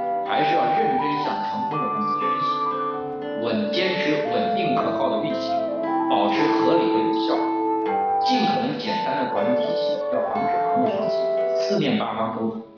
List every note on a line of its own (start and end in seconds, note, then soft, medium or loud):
0.00 1.73 G2 medium
0.00 1.83 B3 soft
0.00 0.25 D4 soft
0.00 0.74 G4 soft
0.00 0.26 F5 medium
0.26 1.24 D4 soft
0.26 1.00 G5 medium
0.75 1.83 G4 soft
0.99 1.26 B5 medium
1.24 2.21 D4 soft
1.24 1.75 A5 medium
1.71 4.79 D3 medium
1.71 2.97 D6 medium
2.21 2.70 C4 soft
2.21 3.20 D4 soft
2.21 3.72 A4 soft
2.71 5.29 C4 soft
3.22 4.24 D4 soft
3.22 3.54 D5 soft
3.52 3.58 E5 soft
3.57 3.90 D5 medium
3.73 6.35 A4 soft
3.88 3.95 C5 soft
3.94 4.26 D5 medium
4.25 4.90 D4 soft
4.25 4.81 F5 medium
4.77 7.84 A2 medium
4.77 5.49 E5 medium
5.30 6.33 C4 soft
5.48 5.59 F5 medium
5.57 5.70 E5 medium
5.68 5.78 D5 soft
5.77 5.89 E5 soft
5.83 6.33 E4 soft
5.87 6.01 G5 medium
6.00 6.07 A5 soft
6.05 6.20 G5 medium
6.19 6.24 F5 soft
6.23 6.34 G5 medium
6.32 7.95 C4 soft
6.32 7.95 E4 soft
6.32 7.33 A4 soft
6.32 6.41 B5 soft
6.39 7.37 A5 medium
7.34 8.37 A4 soft
7.34 7.90 A5 medium
7.86 10.87 G2 medium
7.86 8.61 G5 medium
8.34 9.36 B3 soft
8.87 9.37 D4 soft
8.87 9.38 A5 medium
9.36 11.37 B3 soft
9.36 10.98 D4 soft
9.36 10.34 A4 soft
9.36 9.66 D5 medium
9.64 9.96 D5 medium
9.64 9.69 E5 soft
9.95 10.00 C5 soft
9.95 10.26 D5 medium
10.25 10.35 G5 medium
10.34 10.97 A4 medium
10.34 10.85 F5 medium
10.84 11.78 G3 medium
10.84 10.92 E5 medium
10.90 11.01 D5 medium
11.00 11.78 E5 medium
11.37 11.78 B3 soft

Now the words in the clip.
还是要认真向成功的公司学习，稳坚持稳定可靠的运行，保持合理的有效，尽可能简单的管理体系，要防止盲目创新，四面八方都